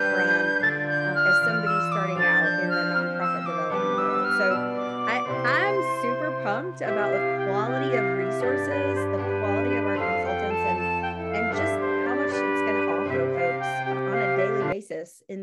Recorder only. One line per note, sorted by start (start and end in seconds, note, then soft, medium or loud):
0.00 0.62 B4 medium
0.63 1.95 D5 medium
2.18 3.70 C5 medium
3.73 4.52 B4 medium
4.50 5.29 D5 medium
5.30 6.58 C5 medium
6.86 7.61 G4 medium
7.66 8.42 G4 medium
8.43 9.19 G4 medium
9.22 9.98 G4 medium
9.99 10.75 A4 medium
10.78 11.55 A4 medium
11.54 12.31 G4 medium
12.31 13.07 G4 medium
13.09 13.58 G4 medium
13.86 14.65 G4 medium
14.63 14.72 F4 medium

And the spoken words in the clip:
from uh, as somebody starting out in the nonprofit development world. So I, I'm super pumped about the quality of resources, the quality of our consultants, and and just how much it's going to offer folks uh, on a daily basis in